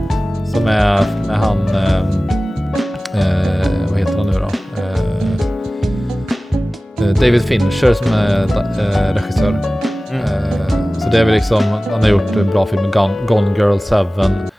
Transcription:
Already playing: grand piano G#3 B3 C#4 G#5 B5
0.10 fretless electric bass F#1, grand piano G#3 A3 E4 A5, kick, closed hi-hat, maracas
0.35 maracas
0.54 clean electric guitar C#4, grand piano D5, closed hi-hat, maracas
0.79 kick, maracas
0.97 fretless electric bass A1, grand piano G3 A#3 C#4 E5, finger snap, maracas
1.01 snare, closed hi-hat
1.24 maracas
1.41 fretless electric bass A#1, clean electric guitar B3, grand piano C#5, kick, closed hi-hat, maracas
1.67 grand piano D5, maracas
1.71 snare
1.85 grand piano E3 F#3 C#4 E5, kick, closed hi-hat, maracas
1.89 fretless electric bass D2
2.11 maracas
2.29 clean electric guitar A3, grand piano F#5, muted fretless electric bass stroke, kick, closed hi-hat, maracas
2.56 fretless electric bass D2, maracas
2.73 clean electric guitar C#4, grand piano C#5, finger snap, maracas
2.78 snare, closed hi-hat
2.99 maracas
3.17 fretless electric bass D2, grand piano D5, muted clean electric guitar stroke, closed hi-hat
3.44 clean electric guitar B3, maracas
3.63 fretless electric bass E2, grand piano D3 F#3 G#3 C#4 B4, clean electric guitar C#4, kick, closed hi-hat, maracas
3.87 maracas
4.06 clean electric guitar C#4, grand piano C#5, closed hi-hat, maracas
4.31 kick, maracas
4.49 finger snap, maracas
4.53 snare, closed hi-hat
4.76 clean electric guitar B3, maracas
4.95 fretless electric bass A1, grand piano A4, muted clean electric guitar stroke, kick, closed hi-hat, maracas
5.20 clean electric guitar A3, snare, maracas
5.38 grand piano G#3 B3 C#4 G#4, muted clean electric guitar stroke, kick, closed hi-hat, maracas
5.64 muted fretless electric bass stroke, maracas
5.83 fretless electric bass B1, clean electric guitar G#3, kick, closed hi-hat, maracas
6.09 clean electric guitar B3, maracas
6.28 finger snap, muted fretless electric bass stroke, snare, closed hi-hat, maracas
6.52 fretless electric bass G#1, clean electric guitar C#4, kick, maracas
6.74 muted clean electric guitar stroke, closed hi-hat
6.97 fretless electric bass E1, clean electric guitar E4, maracas
7.15 fretless electric bass F#1, grand piano A3 E4 G#4 A4, kick, closed hi-hat, maracas
7.40 maracas
7.60 clean electric guitar C#4, grand piano B4, closed hi-hat, maracas
7.84 grand piano C#5, kick, maracas
8.03 fretless electric bass A1, grand piano G3 A#3 C#4, finger snap, snare, closed hi-hat, maracas
8.29 maracas
8.48 fretless electric bass A#1, clean electric guitar B3, grand piano E5, kick, closed hi-hat, maracas
8.74 snare, maracas
8.92 fretless electric bass D2, grand piano E3 F#3 C#4 F#5, kick, closed hi-hat, maracas
9.18 muted fretless electric bass stroke, maracas
9.36 fretless electric bass D2, clean electric guitar A3, grand piano D5, kick, closed hi-hat, maracas
9.63 grand piano C#5, maracas
9.81 clean electric guitar C#4, finger snap, snare, closed hi-hat, maracas
10.06 maracas
10.26 fretless electric bass D2, muted clean electric guitar stroke, closed hi-hat
10.51 clean electric guitar B3, maracas
10.69 fretless electric bass E2, grand piano D3 F#3 G#3 C#4 E5, clean electric guitar C#4, kick, closed hi-hat, maracas
10.94 maracas
11.01 grand piano F5
11.13 clean electric guitar C#4, closed hi-hat, maracas
11.31 grand piano F#5
11.38 kick, maracas
11.56 grand piano E5, finger snap, maracas
11.60 snare, closed hi-hat
11.83 clean electric guitar B3, maracas
11.89 grand piano D5
12.02 fretless electric bass F#2, grand piano G#3 A3 E4, muted clean electric guitar stroke, kick, snare, closed hi-hat, maracas
12.18 grand piano C#5
12.27 clean electric guitar A3, snare, maracas
12.48 grand piano A4
12.77 grand piano C#5
13.06 grand piano B4
13.29 grand piano A4
13.36 grand piano G#4
14.21 fretless electric bass F#2, grand piano G#3 A3 E4 F#4, kick, closed hi-hat, maracas
14.46 maracas

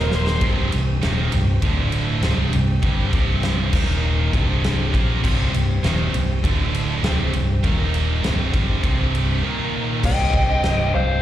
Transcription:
Already playing: fingered electric bass D#1, distorted electric guitar D#2 A#2 D#3, tonewheel organ A#3 D#4 A#4
0.00 lead electric guitar A#4
0.11 lead electric guitar C5, snare
0.27 snare
0.41 fingered electric bass C1, distorted electric guitar C2 G2 C3, tonewheel organ C4 G4 C5, kick, ride
0.72 fingered electric bass C1, distorted electric guitar C2 G2, ride
1.02 fingered electric bass D#1, distorted electric guitar D#2 A#2 D#3, snare, ride
1.32 fingered electric bass C1, distorted electric guitar C2 G2, ride
1.62 fingered electric bass D1, distorted electric guitar D2 A2 D3, tonewheel organ D4 A4 E5, kick, ride
1.92 ride
2.21 fingered electric bass C1, distorted electric guitar C2 G2 C3, tonewheel organ C4 G4 C5, snare, ride
2.53 fingered electric bass C1, distorted electric guitar C2 G2, ride
2.83 fingered electric bass G1, distorted electric guitar G2 D3 G3, kick, ride
3.12 fingered electric bass C1, distorted electric guitar C2 G2 C3, kick, ride
3.43 snare, ride
3.73 fingered electric bass D#1, distorted electric guitar D#2 A#2 D#3, tonewheel organ A#3 D#4 A#4, kick, crash
4.33 fingered electric bass C1, distorted electric guitar C2 G2 C3, tonewheel organ C4 G4 C5, kick, ride
4.64 snare, ride
4.93 fingered electric bass A#1, distorted electric guitar A#2 F3 A#3, kick, ride
5.23 fingered electric bass C1, distorted electric guitar C2 G2 C3, kick, crash
5.54 fingered electric bass C1, distorted electric guitar C2 G2, ride
5.83 fingered electric bass D#1, distorted electric guitar D#2 A#2 D#3, snare, ride
6.14 fingered electric bass C1, distorted electric guitar C2 G2, ride
6.43 fingered electric bass D1, distorted electric guitar D2 A2 D3, tonewheel organ D4 A4 E5, kick, ride
6.74 ride
7.04 fingered electric bass C1, distorted electric guitar C2 G2 C3, tonewheel organ C4 G4 C5, snare, ride
7.33 fingered electric bass C1, distorted electric guitar C2 G2, ride
7.63 fingered electric bass D#1, distorted electric guitar D#2 A#2 D#3, tonewheel organ A#3 D#4 A#4, kick, ride
7.94 ride
8.24 fingered electric bass C1, distorted electric guitar C2 G2 C3, tonewheel organ C4 G4 C5, snare, ride
8.54 fingered electric bass G1, distorted electric guitar G2 D3 G3, kick, ride
8.83 fingered electric bass C1, distorted electric guitar C2 G2 C3, kick, ride
9.15 ride
9.42 distorted electric guitar D#2 A#2 D#3, tonewheel organ A#3 D#4 A#4
10.03 fingered electric bass C1, distorted electric guitar C2 G2 C3, tonewheel organ C4 G4 C5, lead electric guitar D#5 G5, kick, crash
10.34 fingered electric bass C1, distorted electric guitar C2 G2 C3, kick
10.64 fingered electric bass C1, distorted electric guitar C2 G2 C3, snare, crash
10.94 fingered electric bass C1, distorted electric guitar C2 G2 C3, lead electric guitar C5 F5

